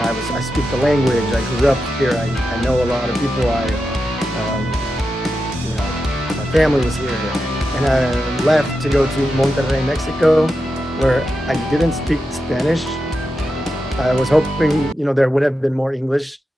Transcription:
0.00 distorted electric guitar A2 E3 A3, lead electric guitar B4, snare, crash
0.05 fingered electric bass A1
0.27 distorted electric guitar E2 B2, lead electric guitar B4, crash
0.31 fingered electric bass E1
0.53 fingered electric bass G1, distorted electric guitar G2 D3 G3, lead electric guitar B4, kick, crash
0.80 lead electric guitar A4, crash
1.07 snare, crash
1.33 fingered electric bass B1, distorted electric guitar B2 F#3 B3, kick, crash
1.58 fingered electric bass E1, distorted electric guitar E2 B2 E3, lead electric guitar E5, kick, crash
1.85 fingered electric bass D2, distorted electric guitar D3 A3 D4, crash
2.11 fingered electric bass E1, distorted electric guitar E2 B2, lead electric guitar E5, snare, crash
2.35 fingered electric bass E1, distorted electric guitar E2, lead electric guitar G5, kick, crash
2.39 distorted electric guitar B2 E3
2.62 fingered electric bass E1, lead electric guitar E5, kick, crash
2.66 distorted electric guitar E2 B2
2.90 fingered electric bass C2, distorted electric guitar C3 G3 C4, crash
3.13 lead electric guitar D5, snare, crash
3.39 fingered electric bass E1, lead electric guitar E5, kick, crash
3.46 distorted electric guitar E2 B2 E3
3.65 lead electric guitar C#5, kick, crash
3.94 fingered electric bass B1, distorted electric guitar B2 F#3 B3, kick, crash
4.18 fingered electric bass A1, lead electric guitar B4, snare, crash
4.22 distorted electric guitar A2 E3 A3
4.46 fingered electric bass E1, distorted electric guitar E2, lead electric guitar B4, crash
4.50 distorted electric guitar B2
4.73 fingered electric bass E1, distorted electric guitar E2 B2 E3, lead electric guitar B4, kick, crash
4.99 fingered electric bass A1, distorted electric guitar A2 E3 A3, lead electric guitar A4, kick, crash
5.25 snare, crash
5.52 fingered electric bass E1, distorted electric guitar E2 B2, crash
5.78 fingered electric bass E1, distorted electric guitar E2 B2 E3, lead electric guitar E5, kick, crash
6.04 fingered electric bass D2, distorted electric guitar D3 A3 D4, kick, crash
6.29 fingered electric bass E1, distorted electric guitar E2 B2, lead electric guitar E5, snare, crash
6.53 fingered electric bass E1, distorted electric guitar E2 B2 E3, lead electric guitar G5, kick, crash
6.80 fingered electric bass E1, distorted electric guitar E2 B2, lead electric guitar E5, kick, crash
7.08 fingered electric bass C2, distorted electric guitar C3 G3 C4, crash
7.32 lead electric guitar D5, snare, crash
7.61 fingered electric bass E1, distorted electric guitar E2 B2 E3, kick, crash
7.85 lead electric guitar E5, kick, crash
8.11 fingered electric bass B1, distorted electric guitar B2 F#3 B3, kick, crash
8.37 fingered electric bass A1, distorted electric guitar A2 E3 A3, snare, crash
8.65 fingered electric bass E1, distorted electric guitar E2 B2, crash
8.90 fingered electric bass G1, distorted electric guitar G2 D3 G3, kick, crash
9.18 crash
9.44 snare, crash
9.69 fingered electric bass B1, distorted electric guitar B2 F#3 B3, kick, crash
9.94 fingered electric bass E1, distorted electric guitar E2 B2 E3, clean electric guitar E2 B2 E3 G3 E4, lead electric guitar D5, kick, ride
9.98 clean electric guitar G4
10.22 fingered electric bass E1, clean electric guitar E3 G3 E4 G4, ride
10.46 fingered electric bass E1, clean electric guitar E3 G3 E4 G4, lead electric guitar E5, snare, ride
10.73 clean electric guitar E2 B2 E3 G3 E4 G4, ride
10.99 fingered electric bass E1, clean electric guitar E3 G3 E4 G4, lead electric guitar B4, kick, ride
11.25 fingered electric bass E1, clean electric guitar E2 B2 E3 G3 E4 G4, distorted electric guitar B2 E3, lead electric guitar G4, kick, ride
11.30 distorted electric guitar E2
11.52 fingered electric bass E1, distorted electric guitar E2, clean electric guitar E3 G3 E4 G4, snare, ride
11.56 distorted electric guitar B2 E3
11.77 fingered electric bass E1, clean electric guitar G3 E4 G4, lead electric guitar F#4, kick
11.82 clean electric guitar E3, ride
12.04 fingered electric bass E1, clean electric guitar E2 B2 E3 G3 E4 G4, distorted electric guitar E2 B2, kick, ride
12.09 distorted electric guitar E3
12.31 fingered electric bass E1, clean electric guitar E3 G3 E4 G4, ride
12.57 fingered electric bass E1, clean electric guitar E3 G3 E4 G4, snare, ride
12.83 clean electric guitar E2 B2 E3 G3 E4 G4, lead electric guitar B4
12.87 ride
13.10 fingered electric bass E1, clean electric guitar E3 G3 E4 G4, kick, ride
13.14 lead electric guitar G5
13.36 fingered electric bass E1, clean electric guitar E2 B2 E3 G3 E4 G4, distorted electric guitar E2 B2 E3, lead electric guitar E5, kick, ride
13.63 fingered electric bass F#1, distorted electric guitar E2 B2 E3, clean electric guitar E3 G3 E4 G4, snare, ride
13.89 fingered electric bass G1, distorted electric guitar G2 D3 G3, clean electric guitar D3 G3 B3 D4 G4, kick, ride
13.93 clean electric guitar G2
14.16 fingered electric bass G1, clean electric guitar G2 D3 G3 B3 D4 G4, lead electric guitar B4, ride
14.42 fingered electric bass G1, clean electric guitar G3 B3 D4 G4, ride
14.68 fingered electric bass G1, clean electric guitar G3 B3 D4 G4, lead electric guitar A4, snare, ride

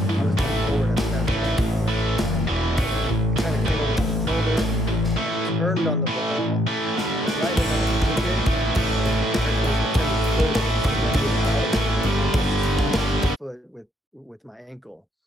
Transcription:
Already playing: fingered electric bass G2
0.09 distorted electric guitar A2 E3
0.37 fingered electric bass A1, distorted electric guitar A2 E3 A3, kick, open hi-hat
0.68 fingered electric bass A1, distorted electric guitar A2 E3
0.97 fingered electric bass A1, distorted electric guitar A2 E3, snare, open hi-hat
1.28 fingered electric bass A1, distorted electric guitar A2 E3 A3, kick
1.43 snare
1.58 fingered electric bass A1, distorted electric guitar A2 E3, kick, open hi-hat
1.88 distorted electric guitar A2 E3 A3
2.17 fingered electric bass F#1, distorted electric guitar A2 E3, snare, open hi-hat
2.47 fingered electric bass E1, distorted electric guitar E2 B2 E3
2.77 fingered electric bass A1, distorted electric guitar A2 E3 A3, kick, open hi-hat
3.08 fingered electric bass A1, distorted electric guitar A2 E3
3.37 fingered electric bass A1, distorted electric guitar A2 E3, snare, open hi-hat
3.66 fingered electric bass A1, distorted electric guitar A2 E3 A3, kick
3.97 fingered electric bass A1, distorted electric guitar A2 E3, kick, open hi-hat
4.27 fingered electric bass A1, distorted electric guitar A2 E3 A3
4.57 fingered electric bass A1, distorted electric guitar A2 E3, snare, open hi-hat
4.88 distorted electric guitar A2 E3
5.04 snare
5.16 distorted electric guitar A2 E3 A3
5.47 distorted electric guitar A2 E3
5.76 distorted electric guitar A2 E3
6.07 distorted electric guitar A2 E3 A3
6.38 distorted electric guitar A2 E3
6.67 distorted electric guitar A2 E3 A3
6.96 distorted electric guitar G2 D3 G3, snare
7.25 distorted electric guitar D3 A3 D4, snare
7.43 snare
7.56 fingered electric bass A1, distorted electric guitar A2 E3 A3, kick, crash
7.87 crash
8.02 kick, snare
8.16 fingered electric bass A1, distorted electric guitar A2 E3 A3, snare, crash
8.46 fingered electric bass A1, distorted electric guitar A2 E3 A3, kick, crash
8.75 fingered electric bass A1, distorted electric guitar A2 E3 A3, kick, crash
9.05 snare, crash
9.34 fingered electric bass A1, distorted electric guitar A2 E3, snare, crash
9.38 distorted electric guitar A3
9.64 distorted electric guitar A2 E3 A3, crash
9.94 fingered electric bass A1, distorted electric guitar A2 E3 A3, kick, crash
10.24 crash
10.39 kick, snare
10.55 fingered electric bass A1, distorted electric guitar A2 E3 A3, snare, crash
10.84 fingered electric bass A1, distorted electric guitar A2 A3, kick, crash
10.88 distorted electric guitar E3
11.13 fingered electric bass A1, distorted electric guitar A2 E3 A3, kick, crash
11.44 snare, crash
11.73 fingered electric bass A1, distorted electric guitar A2 E3, snare, crash
11.77 distorted electric guitar A3
12.03 fingered electric bass G1, distorted electric guitar G2 D3 G3, crash
12.34 fingered electric bass G1, distorted electric guitar G2 D3, kick, crash
12.38 distorted electric guitar G3
12.63 crash
12.78 kick, snare
12.93 fingered electric bass G1, distorted electric guitar G2 D3, snare, crash
12.97 distorted electric guitar G3
13.22 fingered electric bass G1, distorted electric guitar G2 D3 G3, kick, crash

